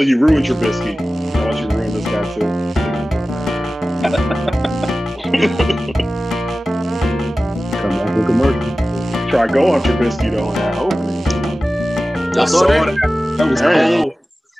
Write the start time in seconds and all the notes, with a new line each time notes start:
0.27 A#1 F3, bombo low, bombo rim, cowbell, high conga, long guiro
0.63 F4 A#4 D5, bombo rim, high conga, short guiro
0.81 bombo rim, short guiro
0.98 F2 D3, bombo rim, cowbell, high conga, long guiro
1.34 D2 F4 A#4 D5, bombo low, bombo rim, high conga, short guiro
1.52 bombo rim, short guiro
1.70 A#1, bombo low, bombo rim, cowbell, high conga, long guiro
1.88 high conga
1.99 E3
2.05 F3 F4 A#4 D5, bombo rim, high conga, short guiro
2.23 bombo rim, short guiro
2.41 F2 F3, bombo rim, cowbell, high conga, long guiro
2.75 D2 G3 F4 A#4 F5, bombo low, bombo rim, high conga, low conga, low timbale, short guiro
2.94 bombo rim, short guiro
3.11 A#1 F3, bombo low, bombo rim, cowbell, high conga, long guiro
3.28 D3, high conga
3.47 F4 A#4 D5, bombo rim, high conga, short guiro
3.64 bombo rim, short guiro
3.82 F2, bombo rim, cowbell, high conga, long guiro
4.00 high conga
4.17 D2 F3 F4 A#4 D5, bombo low, bombo rim, high conga, low timbale, short guiro
4.35 bombo rim, short guiro
4.53 A#1 C4, bombo low, bombo rim, cowbell, high conga, long guiro
4.71 high conga
4.88 F4 A#4 D5, bombo rim, high conga, short guiro
5.06 bombo rim, short guiro
5.24 F2 A#3, bombo rim, cowbell, high conga, long guiro
5.43 high conga
5.59 D2 F4 A#4 D5, bombo low, bombo rim, high conga, low conga, low timbale, short guiro
5.77 bombo rim, short guiro
5.95 A#1 A#3, bombo low, bombo rim, cowbell, high conga, long guiro
6.31 F4 A#4 D5, bombo rim, high conga, short guiro
6.48 bombo rim, short guiro
6.66 F2 A3, bombo rim, cowbell, high conga, long guiro
6.84 A#3
7.01 D2 F4 A#4 C5, bombo low, bombo rim, high conga, low timbale, short guiro
7.19 bombo rim, short guiro
7.37 A#1 G3, bombo low, bombo rim, cowbell, high conga, long guiro
7.55 F3, high conga
7.73 F4 A#4 D5, bombo rim, high conga, short guiro
7.90 bombo rim, short guiro
8.07 F2, bombo rim, cowbell, high conga, long guiro
8.43 D2 F4 A#4 D5, bombo low, bombo rim, high conga, low conga, short guiro
8.61 bombo rim, short guiro
8.78 A#1 F3, bombo low, bombo rim, cowbell, high conga, long guiro
8.96 high conga
9.13 F4 A#4 D5, bombo rim, high conga, short guiro
9.31 bombo rim, short guiro
9.49 F2 G3, bombo rim, cowbell, high conga, long guiro
9.84 D2 F3 F4 A#4 D5, bombo low, bombo rim, high conga, low timbale, short guiro
10.02 G3, bombo rim, short guiro
10.19 A#1 F3, bombo low, bombo rim, cowbell, high conga, high timbale, long guiro
10.38 G3, high timbale
10.55 F4 A#4 C5, bombo rim, high conga, short guiro
10.73 bombo rim, short guiro
10.90 F2, bombo rim, cowbell, high conga, low timbale, long guiro
11.25 D2 F3 F4 A#4 D5, bombo low, bombo rim, high conga, low conga, low timbale, short guiro
11.43 F3, bombo rim, low timbale, short guiro
11.61 A#1 D5, bombo low, bombo rim, high conga, long guiro
11.80 high conga
11.96 D4 F4 A#4, bombo rim, high conga, short guiro
12.15 F2 A#4, bombo rim, short guiro
12.32 F2, bombo rim, high conga, long guiro
12.50 A4
12.68 D2 D4 F4 A#4, bombo low, bombo rim, high conga, short guiro
12.86 G4, bombo rim, short guiro
13.03 D#2 A4, bombo low, bombo rim, high conga, long guiro
13.38 A#3 D#4 G4 A#4, bombo rim, high conga, short guiro
13.56 A#2 D5, bombo rim, short guiro
13.74 A#2 D#5, bombo rim, high conga, long guiro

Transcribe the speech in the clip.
you ruined Trubisky. We're gonna let you ruin this guy too. We're not doing that. Come back from commercial. they try to go on Trubisky though in that opening. y'all saw that That was Damn. cold.